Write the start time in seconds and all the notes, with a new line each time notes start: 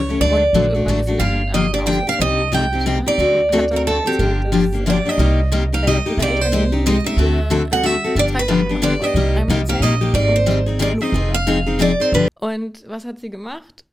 Already playing: C#2 C#5
0.09 A3 C#4 G4
0.20 D2 D3 F#3 A3 D4 F#4 D5
0.53 A#1 D3 F#3 A3 D4 F#4
0.75 A3 D4 F#4
0.86 A1 D3 F#3 A3 D4 F#4
1.07 A3 D4 F#4
1.19 G1 D3 F3 A#3 D4 G4 F5
1.54 D3 F3 A#3 D4 G4 D#5
1.73 A#3 D4 G4 D5
1.86 D3 F3 A#3 D4 G4 G5
2.07 A#3 D4 G4 F5
2.20 C2 C3 G3 C4 D#4 G4 D#5
2.52 C3 G3 C4 D#4 G4 G5
2.73 C4 D#4 G4
2.86 C3 G3 C4 D#4 G4
3.06 C4 D#4 G4 D5
3.18 D2 D3 A3 C4 F#4 A4
3.52 D3 A3 C4 F#4 A4
3.71 C4 F#4 A4
3.76 A#4
3.87 D3 A3 C4 F#4 A4
4.06 C4 F#4 G4 A4
4.19 G1 D3 F3 A#3 D4 G4
4.52 D3 F3 A#3 D4 G4
4.72 A#3 D4 G4
4.86 D3 F3 A#3 D4 G4 D5
5.05 A#3 D4 G4 D#5
5.18 C2 C3 G3 A#3 D#4 G4
5.52 C3 G3 A#3 D#4 G4
5.72 A#3 D#4 G4 F5
5.87 C3 G3 A#3 D#4 G4 D#5
6.06 A#3 D#4 G4
6.17 C2 C3 G#3 C4 D#4 G4
6.22 D5
6.41 C5
6.52 C3 G#3 C4 D#4 G4
6.72 C4 D#4 G4
6.86 C3 G#3 C4 D#4 G4 D#5
7.04 C4 D#4 G4 E5
7.17 D2 D3 A3 C4 F#4 A4
7.50 D3 A3 C4 F#4 A4
7.72 C4 F#4 A4 F#5
7.83 D3 A3 C4 F#4 A4 E5
8.04 C4 F#4 A4
8.15 G1 D3 F3 B3 D4 G4 D5
8.39 B4
8.48 D3 F3 B3 D4 G4
8.69 B3 D4 G4
8.82 D3 F3 B3 D4 G4 D5
9.02 B3 D4 G4 D#5
9.14 C2 C3 G3 A#3 D#4 G4
9.48 C2 C3 G3 A#3 D#4 G4
9.69 A#3 D#4 G4 F5
9.80 A#1 C3 G3 A#3 D#4 D#5
9.84 G4
10.01 A#3 D#4 G4
10.14 G#1 D#3 G3 C4 D#4 G#4 D5
10.36 C5
10.46 D#3 G3 C4 D#4 G#4
10.66 C4 D#4 G#4
10.79 D#3 G3 C4 D#4 G#4 D5
11.01 C4 D#4 G#4 D#5
11.12 F1 F3 C4 D#4 G#4
11.34 F5
11.47 F3 C4 D#4 G#4
11.66 C4 D#4 G#4
11.79 F3 C4 D#4 G#4 D5
12.00 C4 D#4 G#4 C5
12.12 G1 D3 F3 B3 D4 G4 B4